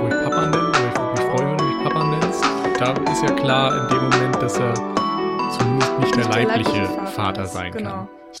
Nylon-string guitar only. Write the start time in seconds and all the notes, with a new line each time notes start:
0.11 D4
0.53 E4
0.74 F#4
0.95 E4
1.16 F#4
1.59 E4
1.80 F#4
2.23 G4
2.65 F#4
3.08 E4
3.28 C#4
3.49 D4
3.92 E4
4.13 F#4
4.34 E4
4.54 F#4
4.97 E4
5.18 F#4
5.60 G4
6.02 F#4
6.45 E4
6.66 D4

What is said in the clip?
ruhig Papa nennen oder ich würde mich freuen, wenn du mich Papa nennst. Da ist ja klar in dem Moment, dass er zumindest nicht, nicht der, leibliche der, leibliche Vater, Vater sein genau. kann. Ich